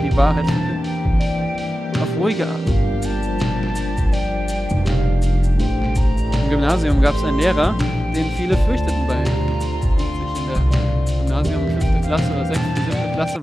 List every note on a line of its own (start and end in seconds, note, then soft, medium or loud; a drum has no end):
0.00 1.57 E2 loud
0.00 0.26 E3 medium
0.00 2.63 E3 medium
0.00 5.55 A#3 medium
0.00 0.26 C4 medium
0.00 2.63 C4 medium
0.00 0.27 D4 medium
0.00 1.93 G4 medium
0.00 5.55 G4 medium
0.00 0.27 A#4 medium
0.11 0.50 A#5 loud
0.11 kick loud
0.11 open hi-hat medium
0.29 2.09 E3 medium
0.29 2.10 C4 medium
0.33 2.11 D4 medium
0.33 2.12 C5 medium
0.47 0.82 D4 medium
0.47 0.84 A5 loud
0.47 snare loud
0.47 open hi-hat medium
0.84 2.27 G5 loud
0.84 open hi-hat medium
1.05 kick loud
1.20 1.43 D5 medium
1.20 open hi-hat loud
1.57 1.89 G2 medium
1.57 open hi-hat medium
1.93 2.28 G4 medium
1.93 snare loud
1.93 open hi-hat medium
2.13 2.62 E3 medium
2.13 2.62 C4 medium
2.13 2.63 D4 medium
2.13 2.63 A#4 medium
2.30 open hi-hat medium
2.65 4.67 G1 medium
2.65 5.56 F3 medium
2.65 3.18 G3 medium
2.65 3.19 D4 medium
2.65 5.56 D4 medium
2.65 3.19 F4 medium
2.65 3.01 G4 medium
2.65 3.20 A#4 loud
2.65 kick loud
2.65 open hi-hat medium
2.65 maracas soft
2.69 3.07 F5 medium
3.02 4.15 A5 loud
3.02 open hi-hat medium
3.02 maracas medium
3.22 5.54 G3 medium
3.22 5.55 D4 medium
3.22 maracas soft
3.26 5.56 F4 medium
3.26 5.57 C5 medium
3.39 3.74 D4 medium
3.39 snare loud
3.39 open hi-hat medium
3.39 maracas soft
3.63 snare medium
3.75 open hi-hat medium
3.75 maracas medium
3.97 kick medium
3.97 maracas medium
4.12 4.36 D5 medium
4.12 4.86 G5 medium
4.12 open hi-hat medium
4.12 maracas soft
4.48 open hi-hat medium
4.48 maracas medium
4.70 5.56 F1 loud
4.70 maracas medium
4.85 5.21 G4 medium
4.85 5.40 F5 loud
4.85 snare loud
4.85 open hi-hat medium
4.85 maracas soft
5.22 open hi-hat medium
5.22 maracas medium
5.44 maracas medium
5.58 7.59 A1 medium
5.58 8.49 E3 medium
5.58 6.11 A3 medium
5.58 8.49 A3 medium
5.58 13.36 C4 medium
5.58 5.93 D4 medium
5.58 6.12 E4 medium
5.58 6.12 G4 medium
5.58 8.49 G4 medium
5.58 6.13 C5 loud
5.58 5.99 G5 medium
5.58 open hi-hat medium
5.58 maracas soft
5.82 snare soft
5.95 6.81 A#5 loud
5.95 kick medium
5.95 open hi-hat medium
5.95 maracas medium
6.14 8.47 A3 medium
6.14 8.47 E4 medium
6.14 maracas medium
6.18 8.49 G4 medium
6.18 8.50 D5 medium
6.32 6.55 D5 medium
6.32 snare loud
6.32 open hi-hat medium
6.32 maracas soft
6.69 open hi-hat medium
6.69 maracas loud
6.90 kick loud
6.90 maracas medium
7.05 7.40 G4 medium
7.05 7.81 C6 loud
7.05 open hi-hat medium
7.05 maracas soft
7.41 open hi-hat medium
7.41 maracas medium
7.63 8.32 A#1 loud
7.63 maracas soft
7.78 8.13 D4 medium
7.78 8.54 G5 loud
7.78 snare loud
7.78 open hi-hat medium
7.78 maracas soft
8.14 open hi-hat medium
8.14 maracas medium
8.37 maracas soft
8.50 10.52 D2 medium
8.50 9.03 D3 medium
8.50 11.41 D3 medium
8.50 11.42 A3 medium
8.50 9.04 D4 medium
8.50 9.04 F4 medium
8.50 11.42 F4 loud
8.50 9.05 C5 medium
8.50 8.75 D5 medium
8.50 9.27 A5 loud
8.50 kick loud
8.50 open hi-hat medium
8.50 maracas soft
8.88 open hi-hat medium
8.88 maracas medium
9.07 11.39 D3 medium
9.07 11.40 D4 medium
9.07 11.41 F4 medium
9.07 maracas soft
9.13 11.42 D5 medium
9.24 9.59 G4 medium
9.24 9.97 A#5 loud
9.24 snare loud
9.24 open hi-hat medium
9.24 maracas soft
9.48 snare soft
9.61 open hi-hat medium
9.61 maracas medium
9.82 kick medium
9.82 maracas soft
9.98 10.33 D4 medium
9.98 11.04 C6 loud
9.98 open hi-hat loud
9.98 maracas soft
10.35 open hi-hat medium
10.35 maracas medium
10.55 11.41 C2 loud
10.55 maracas soft
10.71 10.94 D5 medium
10.71 snare loud
10.71 open hi-hat medium
10.71 maracas soft
11.07 open hi-hat medium
11.07 maracas medium
11.27 maracas soft
11.42 13.36 E2 loud
11.42 11.96 E3 medium
11.42 13.36 E3 medium
11.42 13.36 A#3 medium
11.42 11.97 C4 medium
11.42 11.97 D4 medium
11.42 11.79 G4 medium
11.42 13.36 G4 medium
11.42 11.98 A#4 medium
11.42 11.83 E5 medium
11.42 open hi-hat medium
11.42 maracas soft
11.67 snare soft
11.81 12.02 G5 medium
11.81 kick medium
11.81 open hi-hat medium
11.81 maracas medium
11.99 13.36 E3 medium
11.99 13.36 C4 medium
11.99 12.57 F5 loud
11.99 maracas medium
12.03 13.36 D4 medium
12.03 13.36 C5 medium
12.17 12.52 D4 medium
12.17 snare loud
12.17 open hi-hat medium
12.17 maracas soft
12.54 12.91 A5 loud
12.54 snare loud
12.54 open hi-hat medium
12.54 maracas medium
12.76 snare loud
12.76 open hi-hat medium
12.76 maracas soft
12.90 13.14 D5 medium
12.90 13.36 G5 loud
12.90 snare loud
12.90 open hi-hat medium
12.90 maracas soft
13.14 snare soft
13.28 open hi-hat medium
13.28 maracas medium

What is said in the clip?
die Wahrheit verkünden. Auf ruhige Art. Im Gymnasium gab es einen Lehrer, den viele fürchteten bei, als ich in der Gymnasium fünfte Klasse oder sechste, siebte Klasse